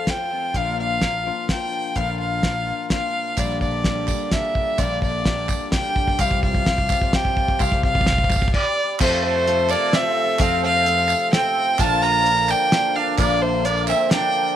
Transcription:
Already playing: steel-string acoustic guitar F2 F3 A3 A4, fiddle F5
0.06 twelve-string acoustic guitar F3 C4 F4 A4, steel-string acoustic guitar C4, fiddle G5, kick, snare, closed hi-hat
0.31 twelve-string acoustic guitar C4 F4 A4
0.54 picked electric bass A#1, twelve-string acoustic guitar A#2 D3 F3 A#3 D4 A#4, steel-string acoustic guitar A#2 F4, fiddle F5, kick, closed hi-hat
0.80 steel-string acoustic guitar D4, fiddle F5
1.02 twelve-string acoustic guitar F3 A#3 D4 A#4, steel-string acoustic guitar A#3, kick, snare, closed hi-hat
1.25 steel-string acoustic guitar F3 F4, twelve-string acoustic guitar F3 A#3 D4 A#4
1.49 twelve-string acoustic guitar F3 A#3 D4 A#4, steel-string acoustic guitar D4, fiddle G5, kick, snare, closed hi-hat
1.96 picked electric bass A#1, twelve-string acoustic guitar A#2 D3 F3 A#3 D4 A#4, steel-string acoustic guitar A#2 F4, fiddle F5, kick, closed hi-hat
2.20 steel-string acoustic guitar D4, fiddle F5
2.43 twelve-string acoustic guitar F3 A#3 D4 A#4, steel-string acoustic guitar A#3, kick, snare, closed hi-hat
2.66 steel-string acoustic guitar F3 F4
2.90 twelve-string acoustic guitar F3 A#3 D4 A#4, steel-string acoustic guitar D4, fiddle F5, kick, snare, closed hi-hat
3.36 picked electric bass A#1, twelve-string acoustic guitar A#2 D3 G3 A#3 D4 G4, harmonium A#2 D3 G3 D4 G4, fiddle D5, kick, clap, closed hi-hat, tambourine
3.50 clap
3.61 fiddle D5, kick, tambourine
3.84 twelve-string acoustic guitar G3 A#3 D4 G4, kick, snare, closed hi-hat
3.97 clap
4.08 twelve-string acoustic guitar G3 A#3 D4 G4, kick, clap, tambourine
4.32 twelve-string acoustic guitar G3 A#3 D4 G4, fiddle E5, kick, snare, closed hi-hat, tambourine
4.44 clap
4.55 kick
4.78 picked electric bass A#1, twelve-string acoustic guitar A#2 D3 G3 A#3 D4 G4, fiddle D5, kick, clap, closed hi-hat, tambourine
4.91 clap
5.02 fiddle D5, kick, tambourine
5.25 twelve-string acoustic guitar G3 A#3 D4 G4, kick, snare, closed hi-hat
5.49 kick, clap, tambourine
5.72 twelve-string acoustic guitar G3 A#3 D4 G4, fiddle G5, kick, snare, closed hi-hat, tambourine
5.84 clap
5.96 kick
6.08 kick
6.19 picked electric bass C2, harmonium C3 F3 G3 F4, twelve-string acoustic guitar C3 F3 C4 F4 G4, fiddle F5, kick, clap, closed hi-hat, tambourine
6.31 kick, clap
6.43 fiddle F5, kick, tambourine
6.55 kick
6.65 twelve-string acoustic guitar F3 C4 F4 G4, kick, snare, closed hi-hat
6.78 kick, clap
6.89 twelve-string acoustic guitar C4 F4 G4, kick, clap, tambourine
7.01 kick
7.13 twelve-string acoustic guitar F3 C4 F4 G4, fiddle G5, kick, snare, closed hi-hat, tambourine
7.25 kick, clap
7.37 kick
7.48 kick
7.59 picked electric bass C2, twelve-string acoustic guitar C3 F3 C4 F4 G4, fiddle F5, kick, clap, tambourine
7.72 kick
7.83 fiddle F5, kick
7.95 kick
8.01 kick
8.06 twelve-string acoustic guitar F3 C4 F4 G4, kick, snare
8.12 kick
8.18 kick, clap
8.24 kick
8.30 kick, clap, tambourine
8.36 kick
8.42 kick
8.48 kick
8.54 sitar G3, fiddle D5, kick, crash
8.99 picked electric bass F2, harmonium C3 F3 A3 F4 A4, twelve-string acoustic guitar F3 C4 F4 A4, sitar A3, fiddle C5, kick, clap, crash, tambourine
9.24 sitar A3, fiddle C5, clap
9.46 twelve-string acoustic guitar F3 C4 F4 A4, clap, closed hi-hat
9.59 tambourine
9.69 sitar A#3, twelve-string acoustic guitar C4 F4 A4, fiddle D5, clap, tambourine
9.92 twelve-string acoustic guitar F3 C4 F4 A4, sitar C4, fiddle E5, snare, closed hi-hat, tambourine
10.16 clap
10.39 picked electric bass F2, twelve-string acoustic guitar F3 C4 F4 A4, sitar C4, fiddle F5, kick, clap, closed hi-hat, tambourine
10.63 sitar C4, fiddle F5
10.86 twelve-string acoustic guitar F3 C4 F4 A4, clap, closed hi-hat
10.98 tambourine
11.09 clap, tambourine
11.32 twelve-string acoustic guitar F3 C4 F4 A4, sitar C4, fiddle G5, snare, closed hi-hat
11.56 clap
11.78 picked electric bass A#1, twelve-string acoustic guitar A#2 D3 F3 A#3 D4 A#4, harmonium D3 F3 A#3 A#4, sitar F4, fiddle A5, kick, clap, closed hi-hat, tambourine
12.02 sitar F4, fiddle A#5, clap
12.26 twelve-string acoustic guitar F3 A#3 D4 A#4, clap, closed hi-hat
12.38 tambourine
12.49 sitar D4, fiddle G5, clap, tambourine
12.72 twelve-string acoustic guitar F3 A#3 D4 A#4, snare, closed hi-hat, tambourine
12.96 sitar D4, fiddle F5, clap
13.18 picked electric bass A#1, twelve-string acoustic guitar A#2 D3 F3 A#3 D4 A#4, sitar A#3, fiddle D5, kick, clap, closed hi-hat, tambourine
13.31 clap, tambourine
13.42 sitar A3, fiddle C5
13.64 twelve-string acoustic guitar F3 A#3 D4 A#4, sitar A#3, fiddle D5, closed hi-hat
13.77 clap, tambourine
13.87 twelve-string acoustic guitar F3 A#3 D4 A#4, sitar C4, fiddle E5, clap, tambourine
14.10 twelve-string acoustic guitar F3 A#3 D4 A#4, sitar D4, fiddle G5, snare, clap, closed hi-hat

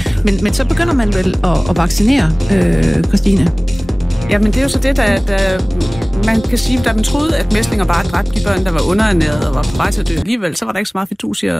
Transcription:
Already playing: synth drone F3 C4
0.06 acid bass F2, kick, closed hi-hat
0.17 analog synth bass F2, closed hi-hat
0.27 analog synth bass F1, open hi-hat
0.39 analog synth bass F1, closed hi-hat
0.48 acid bass G#2, kick, closed hi-hat
0.60 analog synth bass F1, acid bass F2, closed hi-hat
0.70 analog synth bass F1, acid bass A#2, open hi-hat
0.81 analog synth bass F1, closed hi-hat
0.91 acid bass C3, kick, closed hi-hat
1.02 analog synth bass C2, acid bass A#2, closed hi-hat
1.12 analog synth bass C2, acid bass F2, open hi-hat
1.24 analog synth bass C2, acid bass F2, closed hi-hat
1.34 acid bass F2, kick, closed hi-hat
1.45 analog synth bass F1, closed hi-hat
1.55 analog synth bass F1, open hi-hat
1.66 analog synth bass F1, acid bass F2, closed hi-hat
1.76 acid bass F2, kick, closed hi-hat
1.87 analog synth bass F1, closed hi-hat
1.97 analog synth bass F1, open hi-hat
2.09 analog synth bass F1, closed hi-hat
2.19 acid bass G#2, kick, closed hi-hat
2.30 analog synth bass F1, acid bass F2, closed hi-hat
2.40 analog synth bass F2, acid bass A#2, open hi-hat
2.51 analog synth bass F1, closed hi-hat
2.61 acid bass C3, kick, closed hi-hat
2.73 analog synth bass C2, acid bass A#2, closed hi-hat
2.83 analog synth bass C2, acid bass F2, open hi-hat
2.94 analog synth bass C2, acid bass F2, closed hi-hat
3.04 acid bass F2, kick, closed hi-hat
3.15 analog synth bass F1, closed hi-hat
3.25 analog synth bass F1, open hi-hat
3.36 analog synth bass F1, acid bass F2, closed hi-hat
3.46 acid bass F2, kick, closed hi-hat
3.58 analog synth bass F2, closed hi-hat
3.68 analog synth bass F1, open hi-hat
3.79 analog synth bass F1, closed hi-hat
3.89 acid bass G#2, kick, closed hi-hat
4.00 analog synth bass F1, acid bass F2, closed hi-hat
4.10 analog synth bass F1, acid bass A#2, open hi-hat
4.22 analog synth bass F1, closed hi-hat
4.31 acid bass C3, kick, closed hi-hat
4.43 analog synth bass C2, acid bass A#2, closed hi-hat
4.53 analog synth bass F1, acid bass D#2, open hi-hat
4.64 acid bass F1, analog synth bass F1, closed hi-hat
4.74 acid bass F2, kick, closed hi-hat
4.85 analog synth bass F2, closed hi-hat
4.95 analog synth bass F1, open hi-hat
5.06 analog synth bass F1, acid bass F2, closed hi-hat
5.17 kick, closed hi-hat, tambourine
5.28 analog synth bass F1, closed hi-hat, tambourine
5.38 analog synth bass F1, open hi-hat, tambourine
5.49 analog synth bass F1, closed hi-hat, tambourine
5.59 acid bass G#2, kick, closed hi-hat, tambourine
5.70 analog synth bass F1, acid bass F2, closed hi-hat
5.80 analog synth bass F2, acid bass A#2, open hi-hat, tambourine
5.92 analog synth bass F1, closed hi-hat, tambourine
6.02 acid bass C3, kick, closed hi-hat, tambourine
6.13 analog synth bass C2, acid bass A#2, closed hi-hat
6.23 analog synth bass C2, acid bass F2, open hi-hat, tambourine
6.34 analog synth bass C2, acid bass F2, closed hi-hat, tambourine
6.44 acid bass F2, kick, closed hi-hat, tambourine
6.55 analog synth bass F1, closed hi-hat, tambourine
6.65 analog synth bass F1, open hi-hat, tambourine
6.77 analog synth bass F1, acid bass F2, closed hi-hat, tambourine
6.87 acid bass F2, kick, closed hi-hat, tambourine
6.98 analog synth bass F2, closed hi-hat, tambourine
7.08 analog synth bass F1, open hi-hat, tambourine
7.19 analog synth bass F1, closed hi-hat, tambourine
7.29 acid bass G#2, kick, closed hi-hat, tambourine
7.41 analog synth bass F1, acid bass F2, closed hi-hat
7.51 analog synth bass F1, acid bass A#2, open hi-hat, tambourine
7.62 analog synth bass F1, closed hi-hat, tambourine
7.72 acid bass C3, kick, closed hi-hat, tambourine
7.83 analog synth bass C2, acid bass A#2, closed hi-hat
7.93 analog synth bass C2, acid bass F2, open hi-hat, tambourine
8.04 analog synth bass C2, acid bass F2, closed hi-hat, tambourine
8.14 acid bass F2, kick, closed hi-hat, tambourine
8.26 analog synth bass F1, closed hi-hat, tambourine
8.36 analog synth bass F1, open hi-hat, tambourine
8.47 analog synth bass F1, acid bass F2, closed hi-hat, tambourine
8.57 acid bass F2, kick, closed hi-hat, tambourine
8.68 analog synth bass F1, closed hi-hat, tambourine
8.78 analog synth bass F1, open hi-hat, tambourine
8.89 analog synth bass F1, closed hi-hat, tambourine
8.99 acid bass G#2, kick, closed hi-hat, tambourine
9.11 analog synth bass F1, acid bass F2, closed hi-hat
9.21 analog synth bass F2, acid bass A#2, open hi-hat, tambourine
9.32 analog synth bass F1, closed hi-hat, tambourine
9.42 acid bass C3, kick, closed hi-hat, tambourine
9.53 analog synth bass C2, acid bass A#2, closed hi-hat
9.63 analog synth bass C2, acid bass F2, open hi-hat, tambourine
9.75 analog synth bass C2, acid bass F2, closed hi-hat, tambourine
9.85 acid bass F2, kick, closed hi-hat, tambourine
9.96 analog synth bass F1, closed hi-hat, tambourine
10.06 analog synth bass F1, open hi-hat, tambourine
10.17 analog synth bass F1, acid bass F2, closed hi-hat, tambourine

